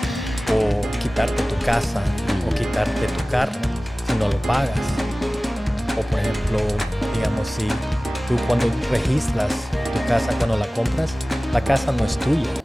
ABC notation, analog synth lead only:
X:1
M:4/4
L:1/16
Q:"Swing 16ths" 1/4=133
K:Bbmix
V:1 name="Analog synth lead"
B, z4 D z2 B, z A,3 D A A | B, A,2 B, z2 A,4 z3 A A, B, | B, z4 D z2 B, z A,3 D A A | B, A,2 B, z2 A,4 z3 B, A B |
C z4 E z2 C z B,3 E B B | C B,2 C z2 B,4 z3 B B, C | C z4 E z2 C z B,3 E B B |]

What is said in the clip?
o quitarte tu casa o quitarte tu carro si no lo pagas. O, por ejemplo, digamos, si Tú cuando registras tu casa, cuando la compras, la casa no es tuya.